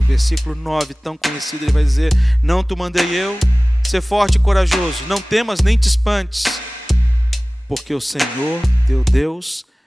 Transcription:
0.37 closed hi-hat
0.81 closed hi-hat
1.25 clap, closed hi-hat
1.68 kick, closed hi-hat
2.11 kick, closed hi-hat
2.99 clap, closed hi-hat
3.41 kick, closed hi-hat
3.85 closed hi-hat
4.29 kick, closed hi-hat
4.72 clap, closed hi-hat
5.16 closed hi-hat
5.59 kick, closed hi-hat
6.46 clap, closed hi-hat
6.89 kick, closed hi-hat
7.33 closed hi-hat
7.77 closed hi-hat
8.20 clap, closed hi-hat
8.64 kick, closed hi-hat
9.07 kick, closed hi-hat

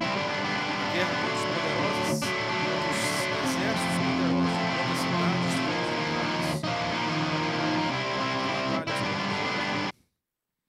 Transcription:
0.01 G3 C4 E4
0.14 G2 D3 G3 B3 D4
0.28 G3 B3 D4
0.42 D3 G3 B3 D4
0.55 G3 B3 D4
0.69 G2 D3 G3 B3 D4
0.82 G3 B3 D4
0.97 D3 G3 B3 D4
1.10 G3 B3 D4
1.23 D3 F#3 A3 D4
1.52 D3 F#3 A3 D4
1.79 D3 F#3 A3 D4
2.08 muted distorted electric guitar stroke
2.22 F#3 A3 D4
2.49 F#3 A3 D4
2.62 D3 F#3 A3
2.66 D4
2.76 F#3 A3 D4
2.90 D3 F#3 A3 D4
3.04 F#3 A3 D4
3.17 D3 F#3 A3 D4
3.31 A3 D4
3.35 F#3
3.43 F2 C3 F3 A3 C4
3.72 C3 F3 A3 C4
4.00 F2 C3 F3 A3 C4
4.30 muted distorted electric guitar stroke
4.44 F3 A3 C4
4.69 F3 A3 C4
4.84 C3 F3 A3 C4
4.98 F3 A3 C4
5.11 F2 C3 F3 A3 C4
5.26 F3 A3 C4
5.40 C3 F3 A3 C4
5.54 F3 A3 C4
5.67 D#3 F3 A#3 D#4
5.95 D#3 F3 A#3 D#4
6.22 D#3 F3 A#3 D#4
6.51 muted distorted electric guitar stroke
6.64 F3 A#3 D#4
6.91 F3 A#3 D#4
7.06 D#3 F3 A#3 D#4
7.20 F3 A#3 D#4
7.33 D#3 F3 A#3 D#4
7.48 F3 A#3 D#4
7.61 D#3 F3 A#3 D#4
7.75 F3 A#3 D#4
7.90 C3 G3 C4 E4
8.18 C3 G3 C4 E4
8.45 C3 G3 C4 E4
8.74 muted distorted electric guitar stroke
8.87 C4 E4
8.91 G3
9.01 G2 D3 G3 B3 D4
9.16 G3 B3 D4
9.30 D3 G3 B3 D4
9.43 G3 B3 D4
9.57 G2 D3 G3 B3 D4
9.71 G3 B3 D4
9.85 D3 G3 B3

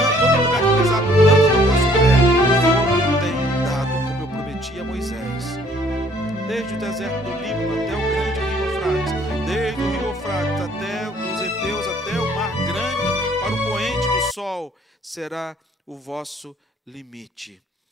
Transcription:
Already playing: D5 F#5 D6
0.15 E1 E2 E5 E6
0.37 B4 B5
0.60 A1 A2 G4 C5 G5
0.82 F4 F5
1.04 G1 G2 A4 D5 A5
1.49 C2 C3 G4 E5 G5
1.72 F4 F5
1.95 C2 C3 A4 F5 A5
2.17 F4 F5
2.40 B1 B2 G4 E5 G5
2.63 E4 E5
2.86 G1 G2 F4 D5 F5
3.10 D4 D5
3.34 C2 C3 C4 C5 E5
3.82 A5
4.06 G5
4.29 C2 A3 G4 E5
4.51 G3 G4 E5
4.74 C2 A3 G4 E5
4.97 G4 E5
5.19 B1 B3 G4 F5
5.42 D4 G4 F5
5.65 C2 E4 G4 C5 E5
5.88 G4 C5 E5
6.11 A1 A3 C5 E5
6.33 G3 C5 E5
6.56 A1 A3 C5 E5
6.79 C5 E5
7.01 G#1 B3 B4 D5 E5
7.23 B3 B4 D5 E5
7.46 A1 E4 A4 C5 E5
7.69 A4 C5 E5
7.91 C#2 G4 A4 E5 A5
8.14 A4 C#5 G5
8.37 G4 E5 A5
8.60 A4 C#5 G5
8.82 D2 F#4 D5 A5
9.06 E4 A4 F#5
9.29 D4 F#4 D5 A5
9.52 A4 F#5
9.75 B1 C#4 F#4 D5 B5
9.98 B3 B4 F#5
10.21 G1 D4 D5 E5 B5
10.45 B4 D5 G5
10.68 A1 A3 F#4 D5 A5
10.91 A4 F#5
11.15 E4 C#5 E5 A5 E6
11.38 A4 E5
11.61 D2 D3 B4 D5 D6
12.08 E1 E2 A4 C#5 C#6
12.31 A4 A5
12.52 F#1 F#2 B4 D5 B5
12.76 C#5 C#6
12.99 F#1 F#2 B4 D5 D6
13.23 B4 B5
13.45 A1 A2 C#5 C#6
13.90 B1 B2 B4 D5 B5

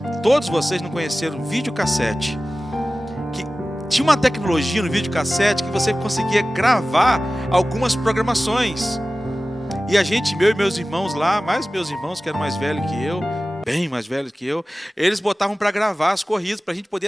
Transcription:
Already playing: G2 D3
0.04 A#3 F5
0.47 D3 G5
0.93 G3
1.38 D3
1.82 D2 A5
2.26 D3
2.72 A#3 G5
3.17 D3
3.59 G3
4.03 D3
4.45 F2
4.88 C3
5.31 C4 F5
5.74 C3 G5
6.17 A3 A5
6.61 C3
7.02 C2 A5
7.47 C3
7.89 C4
8.34 C3
8.79 A3 F5
9.25 C3
9.69 G2 G5
10.15 D3 A5
10.59 A#3
11.04 D4 A#5
11.48 C6
11.92 A#5
12.34 G2 A5
12.78 D#3 G5
13.21 G3 F5

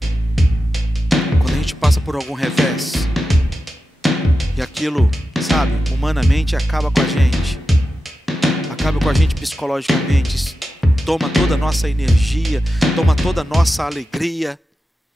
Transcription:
Already playing: A1
0.02 closed hi-hat
0.38 kick, closed hi-hat
0.74 closed hi-hat
0.96 closed hi-hat
1.11 snare, closed hi-hat
1.32 kick
1.47 F1, snare, closed hi-hat
1.84 kick, closed hi-hat
2.20 closed hi-hat
2.43 snare
2.57 snare, closed hi-hat
2.79 closed hi-hat
2.94 A1, snare, closed hi-hat
3.16 snare
3.30 D1, kick, closed hi-hat
3.52 closed hi-hat
3.67 closed hi-hat
4.04 snare, closed hi-hat
4.25 kick
4.40 F1, closed hi-hat
4.62 closed hi-hat
4.77 closed hi-hat
4.98 kick
5.13 closed hi-hat
5.36 snare
5.49 A1, snare, closed hi-hat
5.86 closed hi-hat
6.23 kick, closed hi-hat
6.60 closed hi-hat
6.80 closed hi-hat
6.96 snare, closed hi-hat
7.17 kick
7.33 F1, snare, closed hi-hat
7.69 kick, closed hi-hat
8.06 closed hi-hat
8.28 snare
8.42 snare, closed hi-hat
8.64 closed hi-hat
8.79 G1, snare, closed hi-hat
9.01 snare
9.15 D1, kick, closed hi-hat
9.37 closed hi-hat
9.52 closed hi-hat
9.88 snare, closed hi-hat
10.10 kick
10.25 F1, closed hi-hat
10.46 closed hi-hat
10.62 closed hi-hat
10.83 kick
10.98 closed hi-hat
11.21 snare
11.35 A1, snare, closed hi-hat
11.72 closed hi-hat
12.08 kick, closed hi-hat
12.45 closed hi-hat
12.66 closed hi-hat
12.81 snare, closed hi-hat
13.03 kick
13.18 F1, snare, closed hi-hat
13.54 kick, closed hi-hat
13.91 closed hi-hat
14.14 snare

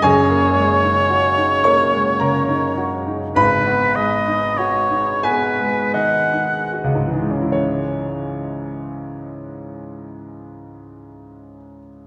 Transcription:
0.02 F#1 F#2 G#4 C#5 G#5
0.30 A#3
0.56 G#3
0.83 D#4
1.10 F#4
1.37 D#4
1.64 A#3 C#5 C#6
1.93 G#3
2.20 C#3 A#4 A#5
2.49 D#4
2.78 F#4
3.07 D#4
3.36 G#1 G#2 B4 B5
3.67 B3
3.95 G#3 D#5
4.28 D#4
4.58 F#4 C#5
4.91 D#4
5.23 B3 G#4 B4 G#5
5.59 G#3
5.94 D#3 D#4 D#5 F#5
6.33 D#4
6.73 F#4
6.84 C#2
6.95 G#2
7.07 E3
7.14 D#4
7.19 G#3
7.30 C#4
7.42 E4
7.52 C#5

